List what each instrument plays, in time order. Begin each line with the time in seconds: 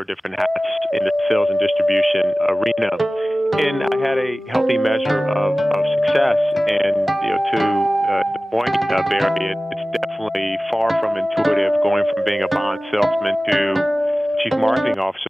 0.38 shakuhachi E5
0.80 shakuhachi E5
0.91 shakuhachi D5
2.99 koto A3, shakuhachi A4
3.52 koto G3, shakuhachi G4
4.54 koto C4
4.60 shakuhachi C5
5.05 koto D3, shakuhachi C5
5.09 koto D4
5.43 shakuhachi C#5
5.58 koto A3
5.66 shakuhachi D5
6.07 koto D4
6.56 koto E4
7.07 koto G4, shakuhachi G5
7.56 koto G3 G4, shakuhachi G5
8.66 koto G4, shakuhachi G5
8.73 koto G4
8.82 koto G4
8.90 koto G4
8.98 koto G4
9.06 koto G4
9.20 koto E3 E4, shakuhachi E5
10.90 koto E4, shakuhachi E5
11.37 koto E4
11.43 koto D4, shakuhachi D5
12.09 shakuhachi C#5
12.25 shakuhachi C5
12.51 koto D4
12.98 shakuhachi E5
13.02 koto E4
13.50 koto D4, shakuhachi D5
13.75 koto D4, shakuhachi D5
14.51 koto C4, shakuhachi C5 D5
14.71 shakuhachi E5
14.76 koto D4, shakuhachi D5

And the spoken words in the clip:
of different hats in the sales and distribution arena. And I had a healthy measure of, of success. And, you know, to uh, the point, uh, Barry, it, it's definitely far from intuitive going from being a bond salesman to chief marketing officer.